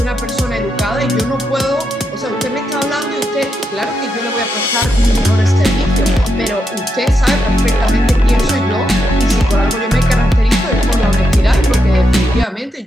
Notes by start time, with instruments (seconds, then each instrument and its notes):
Already playing: analog synth pad B2 B3 D4 F#4 F#5, supersaw synth C#5, riser
0.18 closed hi-hat
0.29 closed hi-hat
0.38 kick, closed hi-hat
0.79 kick, closed hi-hat
1.10 closed hi-hat
1.20 kick, closed hi-hat
1.40 closed hi-hat
1.60 analog synth pad A3 C#4 E4, supersaw synth C#5, kick, closed hi-hat
1.80 closed hi-hat
1.91 closed hi-hat
2.01 kick, closed hi-hat
2.21 supersaw synth A4
2.41 kick, closed hi-hat
2.72 closed hi-hat
2.82 supersaw synth G#4, kick, closed hi-hat
3.02 closed hi-hat
3.22 analog synth pad C#3 C#4 F#4 G#4 G#5, kick, closed hi-hat
3.42 kick, closed hi-hat
3.53 closed hi-hat
3.63 kick, closed hi-hat
3.83 kick
4.03 reverse cymbal
4.64 high tom
4.75 mid tom
4.84 wobble bass F#1, analog synth pad F#4 C#5 E5 G#5 A5, kick, closed hi-hat, crash
5.05 closed hi-hat
5.15 closed hi-hat
5.25 wobble bass F#2, closed hi-hat
5.65 wobble bass F#1, snare, clap, closed hi-hat
5.86 wobble bass F#1
5.96 closed hi-hat
6.06 snare, closed hi-hat
6.17 kick
6.26 closed hi-hat
6.47 closed hi-hat
6.67 closed hi-hat
6.77 closed hi-hat
6.87 closed hi-hat
7.07 kick
7.28 wobble bass F#1, snare, clap, closed hi-hat
7.48 wobble bass F#1
7.58 closed hi-hat
7.68 closed hi-hat
7.88 closed hi-hat
8.09 wobble bass F#1, kick, closed hi-hat
8.29 closed hi-hat
8.39 closed hi-hat
8.49 wobble bass F#2, closed hi-hat
8.90 wobble bass F#1, snare, clap, closed hi-hat
9.10 wobble bass F#1
9.21 closed hi-hat
9.30 snare, closed hi-hat
9.41 kick
9.51 closed hi-hat
9.71 closed hi-hat
9.91 wobble bass E1, closed hi-hat
10.02 closed hi-hat
10.11 closed hi-hat
10.32 kick
10.52 snare, clap, closed hi-hat
10.72 wobble bass F#1
10.83 closed hi-hat
10.93 closed hi-hat
11.03 wobble bass F#1
11.13 closed hi-hat
11.33 wobble bass B1, analog synth pad B3 B4 D5 F#5, kick, closed hi-hat
11.53 closed hi-hat
11.64 closed hi-hat
11.74 wobble bass B1, closed hi-hat
12.14 wobble bass B1, snare, clap, closed hi-hat
12.34 wobble bass B1